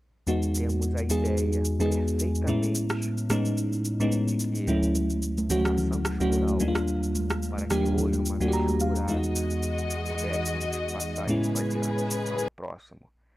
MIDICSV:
0, 0, Header, 1, 4, 480
1, 0, Start_track
1, 0, Key_signature, 4, "major"
1, 0, Tempo, 550459
1, 236, Time_signature, 4, 2, 24, 8
1, 10884, End_track
2, 0, Start_track
2, 0, Title_t, "String section"
2, 0, Program_c, 0, 48
2, 7917, Note_on_c, 0, 52, 74
2, 7918, Note_on_c, 0, 56, 70
2, 7918, Note_on_c, 0, 66, 68
2, 7918, Note_on_c, 0, 75, 88
2, 9817, Note_off_c, 0, 52, 0
2, 9818, Note_off_c, 0, 56, 0
2, 9818, Note_off_c, 0, 66, 0
2, 9818, Note_off_c, 0, 75, 0
2, 9838, Note_on_c, 0, 49, 77
2, 9838, Note_on_c, 0, 56, 71
2, 9838, Note_on_c, 0, 68, 70
2, 9838, Note_on_c, 0, 71, 83
2, 10884, Note_off_c, 0, 49, 0
2, 10884, Note_off_c, 0, 56, 0
2, 10884, Note_off_c, 0, 68, 0
2, 10884, Note_off_c, 0, 71, 0
2, 10884, End_track
3, 0, Start_track
3, 0, Title_t, "FM electric piano"
3, 0, Program_c, 1, 5
3, 234, Note_on_c, 1, 40, 79
3, 239, Note_on_c, 1, 56, 72
3, 242, Note_on_c, 1, 59, 76
3, 246, Note_on_c, 1, 63, 73
3, 249, Note_on_c, 1, 66, 83
3, 411, Control_c, 1, 64, 127
3, 820, Note_off_c, 1, 40, 0
3, 823, Note_off_c, 1, 56, 0
3, 824, Note_off_c, 1, 59, 0
3, 826, Note_off_c, 1, 63, 0
3, 828, Note_off_c, 1, 66, 0
3, 954, Note_on_c, 1, 40, 83
3, 958, Note_on_c, 1, 56, 76
3, 962, Note_on_c, 1, 59, 72
3, 965, Note_on_c, 1, 63, 72
3, 969, Note_on_c, 1, 68, 88
3, 1435, Note_off_c, 1, 40, 0
3, 1437, Note_off_c, 1, 56, 0
3, 1439, Note_off_c, 1, 59, 0
3, 1441, Note_off_c, 1, 63, 0
3, 1442, Note_off_c, 1, 68, 0
3, 1566, Note_on_c, 1, 40, 83
3, 1570, Note_on_c, 1, 56, 76
3, 1573, Note_on_c, 1, 59, 76
3, 1577, Note_on_c, 1, 63, 76
3, 1580, Note_on_c, 1, 68, 90
3, 2047, Note_off_c, 1, 40, 0
3, 2049, Note_off_c, 1, 56, 0
3, 2051, Note_off_c, 1, 59, 0
3, 2053, Note_off_c, 1, 63, 0
3, 2054, Note_off_c, 1, 68, 0
3, 2154, Note_on_c, 1, 45, 81
3, 2157, Note_on_c, 1, 56, 72
3, 2161, Note_on_c, 1, 59, 75
3, 2165, Note_on_c, 1, 61, 74
3, 2167, Control_c, 1, 64, 0
3, 2169, Note_on_c, 1, 64, 88
3, 2317, Control_c, 1, 64, 127
3, 2741, Note_off_c, 1, 45, 0
3, 2742, Note_off_c, 1, 56, 0
3, 2744, Note_off_c, 1, 59, 0
3, 2746, Note_off_c, 1, 61, 0
3, 2748, Note_off_c, 1, 64, 0
3, 2875, Note_on_c, 1, 45, 80
3, 2878, Note_on_c, 1, 56, 77
3, 2880, Note_on_c, 1, 59, 75
3, 2885, Note_on_c, 1, 61, 76
3, 2889, Note_on_c, 1, 63, 90
3, 3355, Note_off_c, 1, 45, 0
3, 3357, Note_off_c, 1, 56, 0
3, 3358, Note_off_c, 1, 59, 0
3, 3361, Note_off_c, 1, 61, 0
3, 3363, Note_off_c, 1, 63, 0
3, 3486, Note_on_c, 1, 45, 82
3, 3491, Note_on_c, 1, 56, 80
3, 3495, Note_on_c, 1, 59, 79
3, 3499, Note_on_c, 1, 61, 81
3, 3502, Note_on_c, 1, 63, 89
3, 3967, Note_off_c, 1, 45, 0
3, 3970, Note_off_c, 1, 56, 0
3, 3972, Note_off_c, 1, 59, 0
3, 3973, Note_off_c, 1, 61, 0
3, 3975, Note_off_c, 1, 63, 0
3, 4074, Note_on_c, 1, 38, 83
3, 4077, Note_on_c, 1, 54, 74
3, 4082, Note_on_c, 1, 57, 73
3, 4085, Note_on_c, 1, 61, 78
3, 4087, Control_c, 1, 64, 0
3, 4088, Note_on_c, 1, 64, 85
3, 4227, Control_c, 1, 64, 127
3, 4661, Note_off_c, 1, 38, 0
3, 4662, Note_off_c, 1, 54, 0
3, 4664, Note_off_c, 1, 57, 0
3, 4666, Note_off_c, 1, 61, 0
3, 4668, Note_off_c, 1, 64, 0
3, 4793, Note_on_c, 1, 38, 84
3, 4796, Note_on_c, 1, 54, 74
3, 4800, Note_on_c, 1, 57, 78
3, 4804, Note_on_c, 1, 61, 78
3, 4807, Note_on_c, 1, 66, 95
3, 5274, Note_off_c, 1, 38, 0
3, 5276, Note_off_c, 1, 54, 0
3, 5278, Note_off_c, 1, 57, 0
3, 5280, Note_off_c, 1, 61, 0
3, 5281, Note_off_c, 1, 66, 0
3, 5404, Note_on_c, 1, 38, 84
3, 5408, Note_on_c, 1, 54, 76
3, 5412, Note_on_c, 1, 57, 79
3, 5415, Note_on_c, 1, 61, 77
3, 5419, Note_on_c, 1, 66, 93
3, 5754, Note_off_c, 1, 38, 0
3, 5754, Note_on_c, 1, 39, 80
3, 5756, Note_off_c, 1, 54, 0
3, 5757, Note_on_c, 1, 55, 75
3, 5758, Note_off_c, 1, 57, 0
3, 5759, Note_off_c, 1, 61, 0
3, 5761, Note_off_c, 1, 66, 0
3, 5761, Note_on_c, 1, 58, 73
3, 5765, Note_on_c, 1, 62, 76
3, 5768, Control_c, 1, 64, 0
3, 5769, Note_on_c, 1, 63, 70
3, 5825, Note_off_c, 1, 63, 0
3, 5825, Note_on_c, 1, 65, 94
3, 5933, Control_c, 1, 64, 127
3, 6528, Note_off_c, 1, 39, 0
3, 6529, Note_off_c, 1, 55, 0
3, 6531, Note_off_c, 1, 58, 0
3, 6533, Note_off_c, 1, 62, 0
3, 6563, Note_off_c, 1, 65, 0
3, 6715, Note_on_c, 1, 39, 80
3, 6717, Note_on_c, 1, 55, 76
3, 6721, Note_on_c, 1, 58, 76
3, 6725, Note_on_c, 1, 62, 77
3, 6729, Note_on_c, 1, 67, 97
3, 7195, Note_off_c, 1, 39, 0
3, 7197, Note_off_c, 1, 55, 0
3, 7199, Note_off_c, 1, 58, 0
3, 7201, Note_off_c, 1, 62, 0
3, 7203, Note_off_c, 1, 67, 0
3, 7326, Note_on_c, 1, 39, 82
3, 7329, Note_on_c, 1, 55, 80
3, 7334, Note_on_c, 1, 58, 77
3, 7337, Note_on_c, 1, 62, 77
3, 7339, Note_on_c, 1, 66, 77
3, 7385, Note_off_c, 1, 66, 0
3, 7397, Note_on_c, 1, 67, 94
3, 7441, Note_on_c, 1, 82, 71
3, 7662, Note_off_c, 1, 82, 0
3, 7684, Note_on_c, 1, 77, 66
3, 7807, Note_off_c, 1, 39, 0
3, 7809, Note_off_c, 1, 55, 0
3, 7811, Note_off_c, 1, 58, 0
3, 7813, Note_off_c, 1, 62, 0
3, 7843, Note_off_c, 1, 67, 0
3, 7903, Note_off_c, 1, 77, 0
3, 7905, Note_on_c, 1, 40, 70
3, 7914, Note_on_c, 1, 56, 64
3, 7921, Note_on_c, 1, 59, 63
3, 7927, Control_c, 1, 64, 0
3, 7927, Note_on_c, 1, 63, 68
3, 7935, Note_on_c, 1, 65, 65
3, 7988, Note_off_c, 1, 65, 0
3, 7993, Note_on_c, 1, 66, 76
3, 8058, Control_c, 1, 64, 127
3, 9796, Note_off_c, 1, 40, 0
3, 9800, Note_off_c, 1, 56, 0
3, 9804, Note_off_c, 1, 59, 0
3, 9807, Note_off_c, 1, 63, 0
3, 9828, Note_on_c, 1, 45, 70
3, 9835, Note_on_c, 1, 56, 62
3, 9839, Note_off_c, 1, 66, 0
3, 9842, Note_on_c, 1, 59, 65
3, 9847, Control_c, 1, 64, 0
3, 9849, Note_on_c, 1, 61, 65
3, 9857, Note_on_c, 1, 64, 79
3, 10026, Control_c, 1, 64, 127
3, 10884, Note_off_c, 1, 45, 0
3, 10884, Note_off_c, 1, 56, 0
3, 10884, Note_off_c, 1, 59, 0
3, 10884, Note_off_c, 1, 61, 0
3, 10884, Note_off_c, 1, 64, 0
3, 10884, End_track
4, 0, Start_track
4, 0, Title_t, "Drums"
4, 236, Note_on_c, 9, 82, 58
4, 323, Note_off_c, 9, 82, 0
4, 372, Note_on_c, 9, 82, 49
4, 459, Note_off_c, 9, 82, 0
4, 477, Note_on_c, 9, 82, 88
4, 564, Note_off_c, 9, 82, 0
4, 605, Note_on_c, 9, 82, 49
4, 692, Note_off_c, 9, 82, 0
4, 715, Note_on_c, 9, 82, 74
4, 802, Note_off_c, 9, 82, 0
4, 850, Note_on_c, 9, 82, 46
4, 937, Note_off_c, 9, 82, 0
4, 956, Note_on_c, 9, 82, 95
4, 1044, Note_off_c, 9, 82, 0
4, 1090, Note_on_c, 9, 82, 47
4, 1177, Note_off_c, 9, 82, 0
4, 1198, Note_on_c, 9, 82, 68
4, 1285, Note_off_c, 9, 82, 0
4, 1330, Note_on_c, 9, 82, 46
4, 1417, Note_off_c, 9, 82, 0
4, 1437, Note_on_c, 9, 82, 89
4, 1524, Note_off_c, 9, 82, 0
4, 1571, Note_on_c, 9, 82, 55
4, 1658, Note_off_c, 9, 82, 0
4, 1672, Note_on_c, 9, 82, 66
4, 1759, Note_off_c, 9, 82, 0
4, 1811, Note_on_c, 9, 82, 52
4, 1898, Note_off_c, 9, 82, 0
4, 1913, Note_on_c, 9, 82, 89
4, 2000, Note_off_c, 9, 82, 0
4, 2049, Note_on_c, 9, 82, 57
4, 2137, Note_off_c, 9, 82, 0
4, 2157, Note_on_c, 9, 82, 55
4, 2244, Note_off_c, 9, 82, 0
4, 2292, Note_on_c, 9, 82, 49
4, 2379, Note_off_c, 9, 82, 0
4, 2396, Note_on_c, 9, 82, 92
4, 2484, Note_off_c, 9, 82, 0
4, 2526, Note_on_c, 9, 82, 48
4, 2529, Note_on_c, 9, 37, 89
4, 2613, Note_off_c, 9, 82, 0
4, 2616, Note_off_c, 9, 37, 0
4, 2634, Note_on_c, 9, 82, 69
4, 2721, Note_off_c, 9, 82, 0
4, 2770, Note_on_c, 9, 82, 47
4, 2857, Note_off_c, 9, 82, 0
4, 2876, Note_on_c, 9, 82, 93
4, 2878, Note_on_c, 9, 37, 86
4, 2963, Note_off_c, 9, 82, 0
4, 2965, Note_off_c, 9, 37, 0
4, 3010, Note_on_c, 9, 82, 50
4, 3097, Note_off_c, 9, 82, 0
4, 3118, Note_on_c, 9, 82, 68
4, 3205, Note_off_c, 9, 82, 0
4, 3249, Note_on_c, 9, 82, 48
4, 3336, Note_off_c, 9, 82, 0
4, 3356, Note_on_c, 9, 82, 84
4, 3443, Note_off_c, 9, 82, 0
4, 3491, Note_on_c, 9, 82, 55
4, 3578, Note_off_c, 9, 82, 0
4, 3592, Note_on_c, 9, 82, 66
4, 3679, Note_off_c, 9, 82, 0
4, 3730, Note_on_c, 9, 82, 51
4, 3817, Note_off_c, 9, 82, 0
4, 3832, Note_on_c, 9, 82, 88
4, 3919, Note_off_c, 9, 82, 0
4, 3968, Note_on_c, 9, 82, 57
4, 4055, Note_off_c, 9, 82, 0
4, 4076, Note_on_c, 9, 82, 59
4, 4164, Note_off_c, 9, 82, 0
4, 4211, Note_on_c, 9, 82, 50
4, 4298, Note_off_c, 9, 82, 0
4, 4315, Note_on_c, 9, 63, 67
4, 4317, Note_on_c, 9, 82, 87
4, 4403, Note_off_c, 9, 63, 0
4, 4404, Note_off_c, 9, 82, 0
4, 4446, Note_on_c, 9, 82, 48
4, 4533, Note_off_c, 9, 82, 0
4, 4553, Note_on_c, 9, 82, 69
4, 4641, Note_off_c, 9, 82, 0
4, 4689, Note_on_c, 9, 82, 46
4, 4690, Note_on_c, 9, 63, 74
4, 4776, Note_off_c, 9, 82, 0
4, 4777, Note_off_c, 9, 63, 0
4, 4794, Note_on_c, 9, 82, 92
4, 4796, Note_on_c, 9, 64, 71
4, 4882, Note_off_c, 9, 82, 0
4, 4883, Note_off_c, 9, 64, 0
4, 4929, Note_on_c, 9, 37, 93
4, 4930, Note_on_c, 9, 82, 49
4, 5016, Note_off_c, 9, 37, 0
4, 5017, Note_off_c, 9, 82, 0
4, 5037, Note_on_c, 9, 82, 69
4, 5038, Note_on_c, 9, 64, 76
4, 5125, Note_off_c, 9, 82, 0
4, 5126, Note_off_c, 9, 64, 0
4, 5169, Note_on_c, 9, 63, 66
4, 5169, Note_on_c, 9, 82, 48
4, 5256, Note_off_c, 9, 63, 0
4, 5256, Note_off_c, 9, 82, 0
4, 5275, Note_on_c, 9, 37, 84
4, 5277, Note_on_c, 9, 82, 90
4, 5362, Note_off_c, 9, 37, 0
4, 5364, Note_off_c, 9, 82, 0
4, 5411, Note_on_c, 9, 82, 57
4, 5498, Note_off_c, 9, 82, 0
4, 5513, Note_on_c, 9, 82, 67
4, 5600, Note_off_c, 9, 82, 0
4, 5647, Note_on_c, 9, 63, 64
4, 5651, Note_on_c, 9, 82, 50
4, 5734, Note_off_c, 9, 63, 0
4, 5738, Note_off_c, 9, 82, 0
4, 5753, Note_on_c, 9, 82, 92
4, 5840, Note_off_c, 9, 82, 0
4, 5888, Note_on_c, 9, 37, 95
4, 5888, Note_on_c, 9, 82, 58
4, 5975, Note_off_c, 9, 37, 0
4, 5975, Note_off_c, 9, 82, 0
4, 5996, Note_on_c, 9, 82, 59
4, 6083, Note_off_c, 9, 82, 0
4, 6131, Note_on_c, 9, 82, 50
4, 6218, Note_off_c, 9, 82, 0
4, 6235, Note_on_c, 9, 63, 66
4, 6236, Note_on_c, 9, 82, 92
4, 6323, Note_off_c, 9, 63, 0
4, 6323, Note_off_c, 9, 82, 0
4, 6366, Note_on_c, 9, 82, 50
4, 6369, Note_on_c, 9, 37, 92
4, 6453, Note_off_c, 9, 82, 0
4, 6456, Note_off_c, 9, 37, 0
4, 6474, Note_on_c, 9, 82, 70
4, 6561, Note_off_c, 9, 82, 0
4, 6610, Note_on_c, 9, 63, 72
4, 6611, Note_on_c, 9, 82, 48
4, 6697, Note_off_c, 9, 63, 0
4, 6698, Note_off_c, 9, 82, 0
4, 6717, Note_on_c, 9, 82, 93
4, 6718, Note_on_c, 9, 63, 51
4, 6718, Note_on_c, 9, 64, 73
4, 6719, Note_on_c, 9, 37, 87
4, 6804, Note_off_c, 9, 82, 0
4, 6805, Note_off_c, 9, 63, 0
4, 6805, Note_off_c, 9, 64, 0
4, 6806, Note_off_c, 9, 37, 0
4, 6851, Note_on_c, 9, 82, 50
4, 6938, Note_off_c, 9, 82, 0
4, 6958, Note_on_c, 9, 82, 69
4, 6959, Note_on_c, 9, 64, 72
4, 7045, Note_off_c, 9, 82, 0
4, 7046, Note_off_c, 9, 64, 0
4, 7090, Note_on_c, 9, 63, 70
4, 7090, Note_on_c, 9, 82, 51
4, 7177, Note_off_c, 9, 63, 0
4, 7177, Note_off_c, 9, 82, 0
4, 7198, Note_on_c, 9, 82, 87
4, 7285, Note_off_c, 9, 82, 0
4, 7332, Note_on_c, 9, 82, 55
4, 7419, Note_off_c, 9, 82, 0
4, 7433, Note_on_c, 9, 82, 69
4, 7520, Note_off_c, 9, 82, 0
4, 7566, Note_on_c, 9, 63, 65
4, 7571, Note_on_c, 9, 82, 51
4, 7653, Note_off_c, 9, 63, 0
4, 7658, Note_off_c, 9, 82, 0
4, 7673, Note_on_c, 9, 82, 93
4, 7760, Note_off_c, 9, 82, 0
4, 7810, Note_on_c, 9, 82, 58
4, 7897, Note_off_c, 9, 82, 0
4, 7917, Note_on_c, 9, 82, 56
4, 8004, Note_off_c, 9, 82, 0
4, 8052, Note_on_c, 9, 82, 50
4, 8139, Note_off_c, 9, 82, 0
4, 8157, Note_on_c, 9, 82, 86
4, 8244, Note_off_c, 9, 82, 0
4, 8286, Note_on_c, 9, 82, 49
4, 8374, Note_off_c, 9, 82, 0
4, 8395, Note_on_c, 9, 82, 73
4, 8482, Note_off_c, 9, 82, 0
4, 8530, Note_on_c, 9, 82, 46
4, 8617, Note_off_c, 9, 82, 0
4, 8636, Note_on_c, 9, 82, 89
4, 8723, Note_off_c, 9, 82, 0
4, 8770, Note_on_c, 9, 82, 48
4, 8857, Note_off_c, 9, 82, 0
4, 8878, Note_on_c, 9, 82, 69
4, 8965, Note_off_c, 9, 82, 0
4, 9009, Note_on_c, 9, 82, 47
4, 9097, Note_off_c, 9, 82, 0
4, 9117, Note_on_c, 9, 82, 86
4, 9204, Note_off_c, 9, 82, 0
4, 9251, Note_on_c, 9, 82, 57
4, 9338, Note_off_c, 9, 82, 0
4, 9353, Note_on_c, 9, 82, 67
4, 9440, Note_off_c, 9, 82, 0
4, 9491, Note_on_c, 9, 82, 50
4, 9579, Note_off_c, 9, 82, 0
4, 9593, Note_on_c, 9, 82, 91
4, 9680, Note_off_c, 9, 82, 0
4, 9729, Note_on_c, 9, 82, 54
4, 9817, Note_off_c, 9, 82, 0
4, 9837, Note_on_c, 9, 82, 55
4, 9924, Note_off_c, 9, 82, 0
4, 9972, Note_on_c, 9, 82, 51
4, 10059, Note_off_c, 9, 82, 0
4, 10078, Note_on_c, 9, 82, 88
4, 10165, Note_off_c, 9, 82, 0
4, 10207, Note_on_c, 9, 82, 49
4, 10294, Note_off_c, 9, 82, 0
4, 10315, Note_on_c, 9, 82, 67
4, 10403, Note_off_c, 9, 82, 0
4, 10450, Note_on_c, 9, 82, 46
4, 10537, Note_off_c, 9, 82, 0
4, 10557, Note_on_c, 9, 82, 97
4, 10644, Note_off_c, 9, 82, 0
4, 10691, Note_on_c, 9, 82, 51
4, 10778, Note_off_c, 9, 82, 0
4, 10799, Note_on_c, 9, 82, 65
4, 10884, Note_off_c, 9, 82, 0
4, 10884, End_track
0, 0, End_of_file